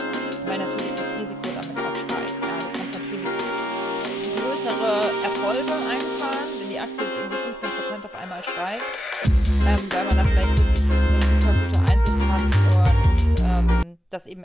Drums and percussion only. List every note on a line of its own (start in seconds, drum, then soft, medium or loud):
0.00 closed hi-hat soft
0.13 snare soft
0.13 closed hi-hat medium
0.32 closed hi-hat medium
0.79 snare medium
0.79 closed hi-hat medium
0.97 closed hi-hat medium
1.44 snare medium
1.44 closed hi-hat medium
1.63 closed hi-hat medium
1.95 cross-stick soft
1.95 closed hi-hat soft
2.09 snare medium
2.09 closed hi-hat medium
2.28 closed hi-hat medium
2.60 closed hi-hat soft
2.74 snare medium
2.74 closed hi-hat medium
2.93 closed hi-hat medium
3.39 snare medium
3.39 closed hi-hat medium
3.58 closed hi-hat medium
4.05 snare medium
4.05 closed hi-hat medium
4.24 closed hi-hat medium
4.37 snare medium
4.56 closed hi-hat soft
4.70 snare medium
4.70 closed hi-hat medium
4.89 closed hi-hat medium
5.03 snare medium
5.21 closed hi-hat soft
5.35 snare medium
5.35 closed hi-hat medium
5.54 closed hi-hat medium
5.68 snare medium
6.00 snare medium
6.00 closed hi-hat medium
6.19 closed hi-hat medium
6.33 snare medium
8.80 high tom medium
8.94 mid tom medium
9.12 snare medium
9.26 kick loud
9.26 closed hi-hat medium
9.26 crash loud
9.45 closed hi-hat medium
9.78 cross-stick soft
9.78 closed hi-hat soft
9.92 clap loud
9.92 closed hi-hat medium
10.10 closed hi-hat medium
10.24 kick loud
10.43 closed hi-hat soft
10.57 kick loud
10.57 closed hi-hat medium
10.76 closed hi-hat medium
11.22 clap loud
11.22 closed hi-hat medium
11.41 closed hi-hat medium
11.74 closed hi-hat soft
11.87 kick loud
11.87 closed hi-hat medium
12.06 closed hi-hat medium
12.39 cross-stick soft
12.39 closed hi-hat soft
12.53 clap loud
12.53 closed hi-hat medium
12.55 closed hi-hat medium
12.58 closed hi-hat medium
12.61 closed hi-hat soft
12.64 closed hi-hat soft
12.66 closed hi-hat soft
12.69 closed hi-hat soft
12.72 closed hi-hat medium
12.85 kick loud
13.04 kick loud
13.04 closed hi-hat soft
13.18 closed hi-hat medium
13.37 closed hi-hat medium